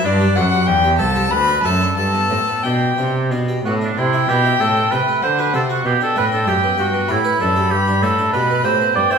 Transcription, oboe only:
0.04 0.38 D4 medium
0.37 0.69 F#4 loud
0.68 0.98 G4 medium
0.99 1.31 A4 medium
1.32 1.67 B4 medium
1.65 1.96 A4 loud
1.97 2.63 A4 medium
2.65 3.30 G4 medium
3.65 3.73 F#4 medium
3.84 4.00 D4 medium
3.98 4.30 E4 loud
4.29 4.62 G4 loud
4.61 4.93 A4 medium
4.91 5.23 B4 loud
5.23 5.40 C5 loud
5.39 5.54 B4 medium
5.55 5.62 A4 medium
5.71 5.87 F#4 medium
5.86 6.01 G4 loud
6.03 6.17 A4 loud
6.18 6.24 B4 loud
6.34 6.50 A4 medium
6.48 6.79 G4 loud
6.79 7.12 F#4 medium
7.11 7.40 E4 loud
7.41 7.72 A4 loud
7.71 8.04 G4 medium
8.03 8.32 A4 loud
8.32 8.63 B4 medium
8.64 8.95 C5 loud
8.95 9.13 D5 loud
9.11 9.18 C5 loud

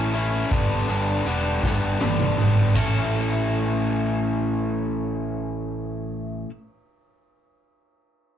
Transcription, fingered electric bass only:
0.00 0.43 A1 medium
0.51 0.84 G1 medium
0.89 1.22 G1 medium
1.26 1.59 E1 medium
1.63 1.96 G1 medium
2.01 2.34 G1 medium
2.39 2.72 G1 medium
2.75 6.45 A1 medium

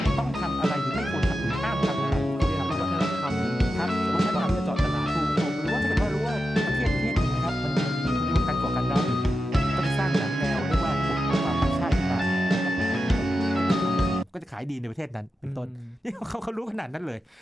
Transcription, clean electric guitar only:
0.04 1.53 C#3 medium
0.63 2.11 C#4 medium
0.93 1.51 G#3 medium
1.22 2.41 E3 medium
1.52 2.41 G#3 medium
1.81 2.41 E4 medium
2.12 2.42 C#4 medium
2.41 3.89 F#2 medium
2.99 4.47 C#4 medium
3.29 3.88 A3 medium
3.60 4.77 F#3 medium
3.89 4.79 A3 medium
4.19 6.55 F#4 medium
4.48 4.78 C#4 medium
4.77 5.94 D3 medium
5.37 6.85 D4 medium
5.67 6.25 A3 medium
5.96 7.15 D3 medium
6.26 7.15 A3 medium
6.56 7.16 F#4 medium
6.87 7.16 D4 medium
7.15 8.64 B2 medium
7.74 9.22 D#4 medium
8.04 8.63 B3 medium
8.34 9.53 F#3 medium
8.64 9.53 B3 medium
8.93 9.53 F#4 medium
9.24 9.53 D#4 medium
9.53 11.02 C#3 medium
10.13 11.60 C#4 medium
10.43 11.01 G#3 medium
10.73 11.91 E3 medium
11.02 11.91 G#3 medium
11.33 11.91 E4 medium
11.61 11.91 C#4 medium
11.90 13.39 F#2 medium
12.50 13.96 C#4 medium
12.79 13.36 A3 medium
13.07 14.23 F#3 medium
13.37 14.23 A3 medium
13.68 14.23 F#4 medium
13.97 14.23 C#4 medium

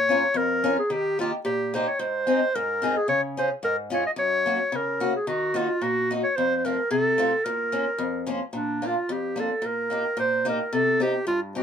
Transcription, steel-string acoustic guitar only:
0.00 0.23 A#2 medium
0.09 0.22 C#4 medium
0.09 0.22 F4 soft
0.09 0.23 A#4 medium
0.34 0.77 F2 medium
0.64 0.76 C#4 medium
0.64 0.77 F4 medium
0.64 0.77 A#4 medium
0.90 1.32 D#3 medium
1.19 1.31 A#3 medium
1.19 1.31 D#4 soft
1.19 1.32 G4 medium
1.45 1.86 A#2 medium
1.74 1.85 A#3 medium
1.74 1.86 D#4 medium
1.74 1.86 G4 medium
1.99 2.40 G#2 medium
2.27 2.39 C4 medium
2.27 2.39 D#4 medium
2.27 2.39 G#4 medium
2.55 2.95 G#2 medium
2.82 2.93 C4 medium
2.82 2.94 D#4 soft
2.82 2.94 G#4 medium
3.08 3.49 C#3 medium
3.37 3.48 C#4 soft
3.37 3.48 F4 soft
3.37 3.49 G#4 medium
3.63 4.04 G#2 medium
3.90 4.02 C#4 medium
3.90 4.03 F4 medium
3.90 4.03 G#4 medium
4.16 4.58 F#2 medium
4.46 4.58 A#3 medium
4.46 4.58 C#4 soft
4.46 4.58 F#4 medium
4.72 5.13 C#3 medium
5.00 5.12 A#3 soft
5.00 5.12 C#4 soft
5.00 5.12 F#4 medium
5.27 5.68 D#3 medium
5.54 5.66 A#3 medium
5.54 5.66 D#4 medium
5.54 5.67 F#4 medium
5.81 6.22 A#2 medium
6.11 6.22 A#3 soft
6.11 6.22 D#4 soft
6.11 6.22 F#4 medium
6.38 6.78 F2 medium
6.65 6.76 A3 medium
6.65 6.76 C4 soft
6.65 6.77 F4 soft
6.91 7.31 C3 medium
7.18 7.30 A3 medium
7.18 7.30 C4 medium
7.18 7.30 F4 medium
7.46 7.86 A#2 medium
7.72 7.84 A#3 medium
7.72 7.84 C#4 soft
7.72 7.84 F4 soft
7.98 8.40 F2 medium
8.27 8.39 A#3 medium
8.27 8.39 C#4 soft
8.27 8.39 F4 medium
8.53 8.95 A#2 medium
8.82 8.94 A#3 soft
8.82 8.94 D4 soft
8.82 8.94 F4 soft
9.09 9.50 F2 medium
9.36 9.48 A#3 medium
9.36 9.49 D4 soft
9.36 9.49 F4 medium
9.62 10.04 A#2 medium
9.90 10.03 A#3 soft
9.90 10.03 D#4 soft
9.90 10.04 G4 medium
10.17 10.59 A#2 medium
10.45 10.58 A#3 medium
10.45 10.58 D#4 soft
10.45 10.58 G4 medium
10.73 11.14 C3 medium
11.00 11.12 C4 soft
11.00 11.13 D#4 soft
11.00 11.13 G4 medium
11.27 11.63 G2 medium
11.55 11.63 C4 medium
11.55 11.63 D#4 soft
11.55 11.63 G4 medium

